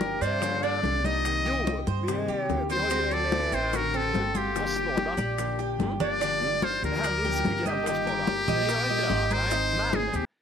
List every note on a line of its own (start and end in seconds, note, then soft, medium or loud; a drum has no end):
0.00 0.15 G1 medium
0.00 0.20 F3 soft
0.00 0.21 A#3 soft
0.00 0.21 D4 soft
0.00 0.20 G4 medium
0.00 0.21 G4 medium
0.00 0.23 A#4 medium
0.00 high bongo medium
0.00 high conga medium
0.00 maracas soft
0.21 0.79 G2 medium
0.21 0.42 D4 medium
0.21 0.65 C5 medium
0.21 muted nylon-string guitar stroke medium
0.21 high bongo soft
0.21 high conga soft
0.21 maracas medium
0.41 0.82 D3 medium
0.41 0.82 F3 medium
0.41 0.82 A#3 medium
0.41 0.83 D4 medium
0.41 0.62 F4 medium
0.41 0.83 G4 medium
0.41 high bongo medium
0.41 high conga soft
0.41 maracas medium
0.63 1.03 D4 medium
0.63 1.07 D5 medium
0.63 high bongo soft
0.63 high conga soft
0.63 maracas soft
0.83 1.81 C2 medium
0.83 1.03 F3 soft
0.83 1.04 A#3 soft
0.83 1.03 D4 soft
0.83 1.03 G4 medium
0.83 high bongo soft
0.83 low bongo medium
0.83 high conga medium
0.83 maracas soft
1.04 1.25 F3 soft
1.04 1.25 A#3 soft
1.04 1.24 D4 medium
1.04 1.45 D#4 medium
1.04 1.24 G4 medium
1.04 1.88 D#5 loud
1.04 high conga medium
1.04 maracas medium
1.25 1.66 C3 medium
1.25 1.65 D#3 medium
1.25 1.66 A#3 medium
1.25 1.66 C4 medium
1.25 1.67 G4 medium
1.25 high bongo medium
1.25 high conga soft
1.25 maracas medium
1.46 1.86 G4 medium
1.46 high bongo soft
1.46 high conga soft
1.46 maracas soft
1.66 1.86 D#3 medium
1.66 1.86 A#3 soft
1.66 1.86 C4 soft
1.66 1.87 G4 medium
1.66 high bongo medium
1.66 high conga medium
1.66 maracas soft
1.87 2.25 G2 medium
1.87 2.27 C5 medium
1.87 muted nylon-string guitar stroke medium
1.87 high bongo soft
1.87 high conga medium
1.87 maracas medium
2.08 2.48 C3 medium
2.08 2.48 D#3 medium
2.08 2.48 A#3 medium
2.08 2.49 C4 medium
2.08 2.49 G4 medium
2.08 high bongo medium
2.08 high conga soft
2.08 maracas medium
2.28 2.47 D#2 medium
2.28 2.68 G4 medium
2.28 high bongo soft
2.28 high conga soft
2.28 maracas soft
2.49 3.46 D2 medium
2.49 2.69 D#3 soft
2.49 2.69 A#3 soft
2.49 2.69 C4 soft
2.49 2.68 G4 medium
2.49 high bongo soft
2.49 low bongo medium
2.49 high conga soft
2.49 maracas soft
2.69 2.89 D#3 medium
2.69 2.90 A#3 medium
2.69 2.89 C4 medium
2.69 2.90 C4 medium
2.69 2.89 G4 medium
2.69 3.14 C5 loud
2.69 maracas medium
2.90 3.30 D3 medium
2.90 3.31 A3 medium
2.90 3.11 C4 medium
2.90 3.31 C4 medium
2.90 3.32 F#4 medium
2.90 high bongo medium
2.90 high conga soft
2.90 maracas medium
3.11 3.51 A4 medium
3.11 3.56 D5 medium
3.11 high bongo soft
3.11 high conga soft
3.11 maracas soft
3.32 3.51 D3 soft
3.32 3.51 A3 soft
3.32 3.52 C4 medium
3.32 3.52 F#4 medium
3.32 high bongo medium
3.32 high conga medium
3.32 maracas soft
3.52 4.10 A1 medium
3.52 3.72 C4 medium
3.52 3.78 C5 medium
3.52 muted nylon-string guitar stroke medium
3.52 high bongo soft
3.52 high conga soft
3.52 maracas medium
3.73 4.13 D3 medium
3.73 4.14 A3 medium
3.73 4.14 C4 medium
3.73 3.93 F#4 medium
3.73 4.14 F#4 medium
3.73 3.98 A#4 medium
3.73 high bongo medium
3.73 high conga soft
3.73 maracas medium
3.94 4.34 C4 medium
3.94 4.39 A4 medium
3.94 high bongo soft
3.94 high conga soft
3.94 maracas soft
4.14 5.11 G1 medium
4.14 4.34 D3 soft
4.14 4.34 A3 soft
4.14 4.34 C4 medium
4.14 4.34 F#4 medium
4.14 high bongo soft
4.14 low bongo medium
4.14 high conga medium
4.14 maracas soft
4.35 4.56 A3 soft
4.35 4.55 C4 soft
4.35 4.75 F4 medium
4.35 4.55 F#4 medium
4.35 5.81 G4 medium
4.35 high conga medium
4.35 maracas medium
4.56 4.96 D3 medium
4.56 4.95 F3 medium
4.56 4.96 A#3 medium
4.56 4.97 D4 medium
4.56 4.97 G4 medium
4.56 high bongo medium
4.56 high conga soft
4.56 maracas medium
4.76 5.16 G4 medium
4.76 high bongo soft
4.76 high conga soft
4.76 maracas soft
4.97 5.17 F3 soft
4.97 5.17 A#3 soft
4.97 5.17 D4 medium
4.97 5.17 G4 medium
4.97 high bongo medium
4.97 high conga medium
4.97 maracas soft
5.17 5.76 A#1 medium
5.17 5.58 D5 medium
5.17 muted nylon-string guitar stroke medium
5.17 high bongo soft
5.17 high conga medium
5.17 maracas medium
5.38 5.79 D3 medium
5.38 5.78 F3 medium
5.38 5.79 A#3 medium
5.38 5.80 D4 medium
5.38 5.80 G4 medium
5.38 high bongo medium
5.38 high conga soft
5.38 maracas medium
5.59 5.99 G4 medium
5.59 high bongo soft
5.59 high conga soft
5.59 maracas soft
5.79 6.77 G1 medium
5.79 6.00 F3 soft
5.79 6.00 A#3 soft
5.79 6.00 D4 medium
5.79 5.99 G4 medium
5.79 high bongo soft
5.79 low bongo medium
5.79 high conga medium
5.79 maracas soft
6.00 6.21 F3 soft
6.00 6.21 A#3 medium
6.00 6.20 D4 medium
6.00 6.21 D4 medium
6.00 6.20 G4 medium
6.00 6.66 D5 loud
6.00 low conga medium
6.00 maracas medium
6.21 6.62 D3 medium
6.21 6.61 F3 medium
6.21 6.62 A#3 medium
6.21 6.61 D4 medium
6.21 6.62 D4 medium
6.21 6.63 G4 medium
6.21 high bongo medium
6.21 high conga soft
6.21 maracas medium
6.42 high bongo soft
6.42 high conga soft
6.42 maracas soft
6.62 7.03 F4 medium
6.62 6.83 G4 medium
6.62 6.84 C5 loud
6.62 high bongo medium
6.62 high conga medium
6.62 maracas soft
6.82 7.41 D2 medium
6.82 7.04 F3 soft
6.82 7.04 A#3 medium
6.82 7.04 D4 medium
6.82 7.03 G4 medium
6.82 7.63 A#4 loud
6.82 high bongo soft
6.82 high conga soft
6.82 maracas medium
7.04 7.24 D5 medium
7.04 muted nylon-string guitar stroke medium
7.04 high bongo medium
7.04 high conga soft
7.04 maracas medium
7.24 7.44 F3 medium
7.24 7.45 A#3 medium
7.24 7.45 D4 medium
7.24 7.65 G4 medium
7.24 7.44 G4 medium
7.24 high bongo soft
7.24 high conga soft
7.24 maracas soft
7.44 8.42 G1 medium
7.44 7.85 F3 soft
7.44 7.86 A#3 medium
7.44 7.86 D4 medium
7.44 7.86 G4 medium
7.44 high bongo soft
7.44 low bongo medium
7.44 high conga medium
7.44 maracas soft
7.66 9.35 G4 loud
7.66 8.06 D#5 medium
7.66 high conga medium
7.66 maracas medium
7.86 8.27 D#3 medium
7.86 8.27 G3 medium
7.86 8.27 A#3 medium
7.86 8.27 F4 medium
7.86 8.28 G4 medium
7.86 high bongo medium
7.86 high conga soft
7.86 maracas medium
8.07 8.47 A#4 medium
8.07 high bongo soft
8.07 high conga soft
8.07 maracas soft
8.27 8.48 G3 medium
8.27 8.48 A#3 medium
8.27 8.48 F4 medium
8.27 8.47 G4 medium
8.27 high bongo medium
8.27 high conga loud
8.27 maracas soft
8.48 9.06 A#1 medium
8.48 8.68 G3 medium
8.48 8.69 A#3 medium
8.48 8.69 F4 medium
8.48 8.68 G4 medium
8.48 8.68 D#5 medium
8.48 high bongo soft
8.48 high conga medium
8.48 low conga medium
8.48 maracas medium
8.69 8.89 A#4 medium
8.69 high bongo medium
8.69 high conga soft
8.69 maracas medium
8.89 9.09 G3 medium
8.89 9.10 A#3 medium
8.89 9.10 F4 medium
8.89 9.10 G4 medium
8.89 9.30 D#5 medium
8.89 high bongo soft
8.89 high conga soft
8.89 maracas soft
9.10 10.07 G#1 medium
9.10 9.51 G3 soft
9.10 9.51 A#3 soft
9.10 9.52 F4 medium
9.10 9.52 G4 medium
9.10 high bongo soft
9.10 low bongo medium
9.10 high conga soft
9.10 maracas soft
9.30 9.51 A#4 medium
9.30 9.97 C5 loud
9.30 high conga medium
9.30 maracas medium
9.51 9.92 D#3 medium
9.51 9.92 G#3 medium
9.51 9.93 C4 medium
9.51 9.92 D#4 medium
9.51 9.93 G#4 medium
9.51 high bongo medium
9.51 high conga soft
9.51 maracas medium
9.71 high bongo soft
9.71 high conga soft
9.71 maracas soft
9.93 10.13 D#3 soft
9.93 10.13 G#3 medium
9.93 10.13 C4 medium
9.93 10.25 G#4 medium
9.93 10.12 G#4 medium
9.93 10.17 G#4 medium
9.93 high bongo medium
9.93 high conga loud
9.93 maracas soft
10.13 10.25 D#2 loud
10.13 10.25 G#3 medium
10.13 10.25 C4 medium
10.13 10.25 G4 medium
10.13 10.25 G#4 medium
10.13 high bongo soft
10.13 high conga soft
10.13 maracas medium